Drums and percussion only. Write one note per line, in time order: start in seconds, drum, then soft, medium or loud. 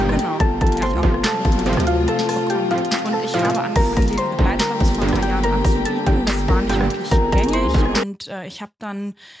0.09 cross-stick medium
0.19 closed hi-hat medium
0.40 kick loud
0.40 closed hi-hat medium
0.61 kick loud
0.61 closed hi-hat medium
0.67 closed hi-hat medium
0.72 closed hi-hat medium
0.77 closed hi-hat medium
0.82 closed hi-hat medium
1.03 kick loud
1.14 cross-stick medium
1.24 snare loud
1.24 clap loud
1.45 kick loud
1.45 closed hi-hat soft
1.52 closed hi-hat medium
1.59 closed hi-hat medium
1.66 closed hi-hat medium
1.73 closed hi-hat medium
1.77 cross-stick medium
1.77 closed hi-hat medium
1.87 closed hi-hat medium
2.08 closed hi-hat medium
2.19 snare medium
2.29 cross-stick medium
2.29 open hi-hat medium
2.50 closed hi-hat medium
2.71 closed hi-hat soft
2.78 closed hi-hat soft
2.85 closed hi-hat medium
2.92 snare loud
2.92 clap loud
2.92 closed hi-hat medium
2.99 closed hi-hat medium
3.06 closed hi-hat medium
3.34 closed hi-hat medium
3.39 closed hi-hat medium
3.45 cross-stick medium
3.45 closed hi-hat medium
3.50 closed hi-hat medium
3.55 closed hi-hat medium
3.76 kick loud
3.76 closed hi-hat medium
3.76 crash loud
3.97 kick medium
3.97 closed hi-hat medium
4.02 closed hi-hat medium
4.08 closed hi-hat medium
4.13 closed hi-hat medium
4.18 closed hi-hat medium
4.39 kick loud
4.50 cross-stick medium
4.59 snare loud
4.59 clap loud
4.80 kick loud
4.80 closed hi-hat soft
4.88 closed hi-hat medium
4.95 closed hi-hat medium
5.02 closed hi-hat medium
5.09 closed hi-hat medium
5.13 cross-stick medium
5.13 closed hi-hat medium
5.22 closed hi-hat medium
5.43 closed hi-hat medium
5.64 kick loud
5.64 open hi-hat medium
5.85 closed hi-hat medium
6.06 kick loud
6.06 closed hi-hat medium
6.27 snare loud
6.27 clap loud
6.27 closed hi-hat medium
6.48 kick loud
6.69 closed hi-hat medium
6.81 cross-stick medium
6.90 closed hi-hat medium
7.11 kick loud
7.11 closed hi-hat medium
7.32 kick medium
7.32 closed hi-hat medium
7.38 closed hi-hat medium
7.44 closed hi-hat medium
7.48 closed hi-hat medium
7.53 closed hi-hat medium
7.74 kick loud
7.85 cross-stick medium
7.95 snare loud
7.95 clap loud